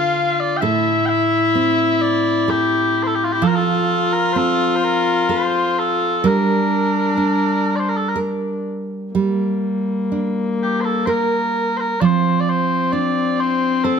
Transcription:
Already playing: nylon-string guitar D3 D4 A4, viola F4, bagpipes F5
0.40 bagpipes D5
0.57 bagpipes G5
0.61 nylon-string guitar A2 A4, viola E4, bagpipes E5
1.06 bagpipes E5 G5
1.55 nylon-string guitar C4
2.01 bagpipes D5
2.48 bagpipes G4, nylon-string guitar A4
3.03 bagpipes A4 C5
3.15 bagpipes G4
3.24 bagpipes F4
3.32 viola E4, bagpipes G4
3.42 nylon-string guitar F3, viola F4, bagpipes A4
3.47 bagpipes A#4
3.56 bagpipes A4
4.13 bagpipes A#4
4.33 nylon-string guitar C4, bagpipes C5
4.37 bagpipes A4
4.76 bagpipes C5
4.84 bagpipes A#4
5.29 nylon-string guitar A4, bagpipes C5
5.79 bagpipes A4
6.24 nylon-string guitar G3 A#4, viola D4, bagpipes A#4
7.17 nylon-string guitar D4
7.76 bagpipes C5 D5
7.89 bagpipes A#4
7.97 bagpipes A4
8.09 bagpipes A#4
8.16 nylon-string guitar A#4
9.14 nylon-string guitar G3, viola A#3
10.12 nylon-string guitar D4
10.62 bagpipes G4
10.81 bagpipes C5
10.85 bagpipes A4
11.06 nylon-string guitar A#4, bagpipes A#4 C5
11.77 bagpipes A#4 C5
12.00 nylon-string guitar F3, viola C4, bagpipes D5
12.05 bagpipes C5
12.40 bagpipes D5
12.49 bagpipes C5
12.92 nylon-string guitar D4, bagpipes D5
13.40 bagpipes C5
13.84 bagpipes A4, nylon-string guitar C5

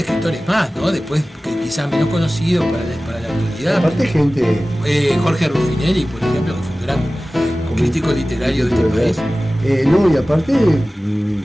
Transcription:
0.08 double bass A1, nylon-string guitar E3 A3 C4 E4
0.75 double bass E1, nylon-string guitar E3 A3 C4 E4
1.44 nylon-string guitar E3 A3 C4 E4
1.91 double bass A1, nylon-string guitar E3 A3 C4 E4
2.60 double bass E1, nylon-string guitar E3 A3 C4 E4
3.28 double bass A1, nylon-string guitar E3 A3 C4 E4
3.51 double bass G1
3.74 double bass A1, nylon-string guitar F3 A3 C4 F4
4.41 double bass A1, nylon-string guitar F3 A3 C4 F4
5.09 double bass A1, nylon-string guitar F3 A3 C4 F4
5.54 double bass B1, nylon-string guitar B2 D#3 A3 B3 F#4
6.21 double bass F#1, nylon-string guitar B2 D#3 A3 B3 F#4
6.89 double bass B1, nylon-string guitar B2 D#3 A3 B3 F#4
7.12 double bass D2
7.34 double bass E2, nylon-string guitar B2 E3 G#3 B3 E4
8.02 double bass B1, nylon-string guitar B2 E3 G#3 B3 E4
8.71 double bass E2, nylon-string guitar B2 E3 G#3 B3 E4
9.17 double bass A1, nylon-string guitar E3 A3 C4 E4
9.85 double bass E1, nylon-string guitar E3 A3 C4 E4
10.54 double bass A1, nylon-string guitar E3 A3 C4 E4

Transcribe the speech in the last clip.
escritores más, ¿no? Después, que quizás menos conocidos para la, para la actualidad. Aparte pero, gente eh, Jorge Ruffinelli, por ejemplo, que fue un gran como- crítico literario crítico de este país. Eh, no, y aparte mm,